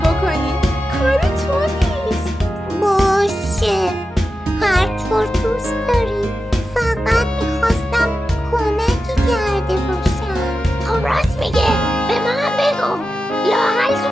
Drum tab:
HH |x-xxx-x---------|x-x-x-x-x-x-x-xx|x-x-x-x-x-x-x-x-|x-x-x-x-x-x-x-x-|
SD |----o---oo-oo-oo|----o-------o---|---oo-------o---|----o-------o---|
T1 |----------------|----------------|----------------|----------------|
T2 |----------------|----------------|----------------|----------------|
FT |------o---------|-------o------o-|--------------o-|--------------o-|
BD |o---o---o---o---|o---o---o---o---|o---o---o---o---|o---o---o---o-o-|

HH |x-x-x-x---------|----------------|
SD |---oo---oo------|----------------|
T1 |----------oo----|----------------|
T2 |-------------o--|----------------|
FT |--------------oo|----------------|
BD |----o---o---o---|----------------|